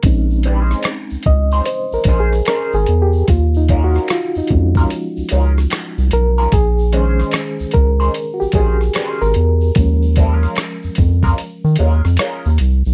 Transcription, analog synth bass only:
X:1
M:4/4
L:1/16
Q:"Swing 16ths" 1/4=74
K:Bbm
V:1 name="Analog synth bass" clef=bass
B,,,4 z D,, D,,2 z B,,, B,,,2 z A,,, =E,,2 | E,,4 z F,, F,,2 z D,, D,,2 z C,, _C,,2 | B,,,4 z D,, D,,2 z B,,, B,,,2 z A,,, =E,,2 | E,,4 z F,, F,,2 z E, E,, F,, z E,, C,, _C,, |]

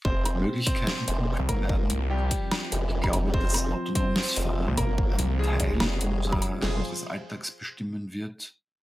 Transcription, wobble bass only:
X:1
M:4/4
L:1/16
Q:"Swing 16ths" 1/4=146
K:Fm
V:1 name="Wobble bass" clef=bass
F,,,4 z6 F,,,3 z G,,,2- | G,,,2 z8 F,,,3 F,,,3 | F,,,4 z6 F,,,3 z G,,,2- | G,,,2 z6 F,,,2 F,,,4 z2 |
F,,,2 z12 z2 |]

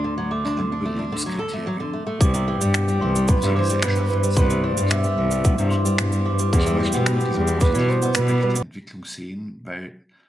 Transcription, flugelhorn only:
X:1
M:4/4
L:1/8
Q:1/4=111
K:Clyd
V:1 name="Flugelhorn"
z8 | G4 B c B B | B d e3 z3 | G4 B c B B |]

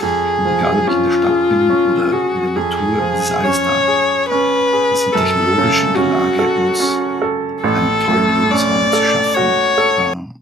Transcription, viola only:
X:1
M:3/4
L:1/8
Q:1/4=71
K:C#phr
V:1 name="Viola"
G2 ^E3 F | G2 c2 B2 | A2 F3 z | A2 d2 c2 |]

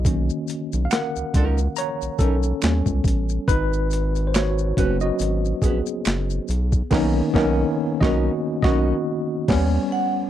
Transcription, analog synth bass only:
X:1
M:4/4
L:1/16
Q:"Swing 16ths" 1/4=70
K:B
V:1 name="Analog synth bass" clef=bass
B,,,2 z B,,, z C,, C,,2 z B,,, B,,,2 D,, C,, =A,,,2 | G,,,6 F,,,2 G,,,2 A,,, z F,,,2 B,,,2 | B,,,2 B,,,2 z B,,,2 z B,,,2 z2 D,,2 z2 |]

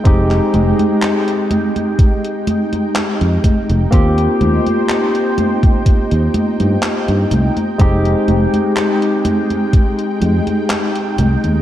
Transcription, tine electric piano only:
X:1
M:4/4
L:1/8
Q:1/4=62
K:Fm
V:1 name="Tine electric piano"
[A,CEG]6 z2 | [B,CFG]6 z2 | [A,CEG]6 z2 |]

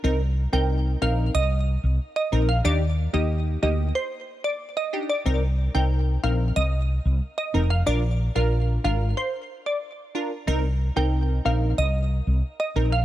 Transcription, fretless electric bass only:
X:1
M:4/4
L:1/16
Q:1/4=92
K:Cm
V:1 name="Fretless electric bass" clef=bass
C,,3 C,,3 B,,,2 C,,3 C,, z2 B,,,2 | E,,3 E,,3 D,,2 z8 | C,,3 C,,3 B,,,2 C,,3 C,, z2 F,,,2 | B,,,3 B,,,3 A,,,2 z8 |
C,,3 C,,3 B,,,2 C,,3 C,, z2 B,,,2 |]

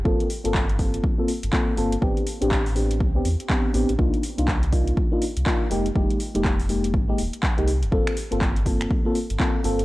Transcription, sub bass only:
X:1
M:4/4
L:1/16
Q:"Swing 16ths" 1/4=122
K:Fdor
V:1 name="Sub bass" clef=bass
G,,, z2 G,,,4- G,,, z3 G,,, z2 G,,, z | =A,,, z2 A,,,4- A,,, C,, z =E,, z3 A,,, A,,, | C,, z2 C,,4- C,, z3 C,, z2 F,,, z | F,,, z2 F,,,4- F,,, A,,, z E,,, z2 C,,2 F,,, |
G,,, z2 G,,,4- G,,, z3 G,,, z2 G,,, z |]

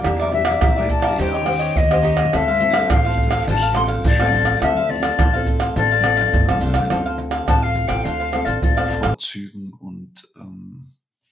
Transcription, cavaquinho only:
X:1
M:4/4
L:1/16
Q:1/4=105
K:Dm
V:1 name="Cavaquinho"
[GBde] [Bde] z [Bde] [GBde] [Bde]2 [Bde] [_EG^c_e] [Gce] z [Gce]2 [Gce] [EGce] [Gce] | [DAcf] [Acf] z [Acf] [DAcf] [Acf]2 [Acf] [DAcf] [Acf] z [Acf]2 [Acf] [DAcf] [Acf] | [DAcf] [Acf] z [Acf] [DAcf] [Acf]2 [Acf] [DAcf] [Acf] z [Acf]2 [Acf] [DAcf] [Acf] | [DAcf] [Acf] z [Acf] [DAcf] [Acf] z [Acf] [DAcf] [Acf]2 [Acf]2 [Acf] [DAcf] [Acf] |]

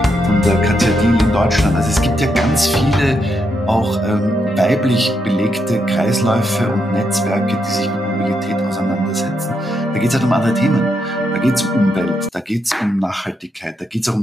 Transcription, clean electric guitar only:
X:1
M:4/4
L:1/16
Q:1/4=78
K:Ablyd
V:1 name="Clean electric guitar"
F,,2 A,2 E2 A,2 E,2 B,2 G2 D2 | A,,2 C2 G,2 B, C E2 C2 G,2 C2 | A,,2 C2 G,2 B, C E2 C2 G,2 C2 | E,2 B,2 G,2 B,2 D2 B,2 G,2 B,2 |]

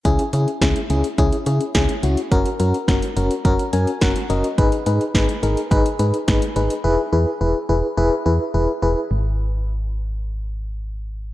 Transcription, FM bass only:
X:1
M:4/4
L:1/16
Q:1/4=106
K:Elyd
V:1 name="FM bass" clef=bass
C,, z C, z C,, z C,, z C,, z C, z C,, z C,, z | F,,, z F,, z F,,, z F,,, z F,,, z F,, z F,,, z F,,, z | G,,, z G,, z G,,, z G,,, z G,,, z G,, z G,,, z G,,, z | E,,, z E,, z E,,, z E,,, z E,,, z E,, z E,,, z E,,, z |
G,,,16 |]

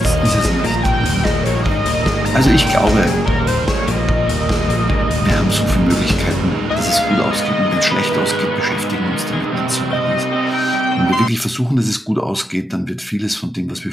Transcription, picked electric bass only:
X:1
M:4/4
L:1/8
Q:1/4=149
K:Ab
V:1 name="Picked electric bass" clef=bass
E,,, E,,, z B,,,2 E,,,2 B,,, | A,,, E,,, A,,,4 _G,,,2 | E,,, E,,, z B,,,2 E,,,2 B,,, | A,,, E,,, A,,,4 _G,,,2 |
z8 | z8 | z8 |]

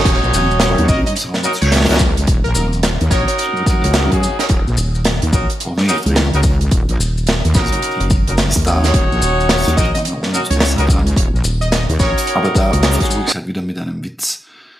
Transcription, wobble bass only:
X:1
M:4/4
L:1/16
Q:"Swing 16ths" 1/4=108
K:Ebm
V:1 name="Wobble bass" clef=bass
E,,, B,,, z3 E,, z4 z D,,2 D,,3 | E,,, B,,, z3 E,, z4 z D,,2 z3 | E,,, B,,, z3 E,, z4 z D,,2 D,,3 | E,,, B,,, z3 E,, z6 z E,,3 |
E,,, B,,, z3 E,, z4 z D,,2 D,,3 | E,,, B,,, z3 E,, z4 z D,,2 z3 |]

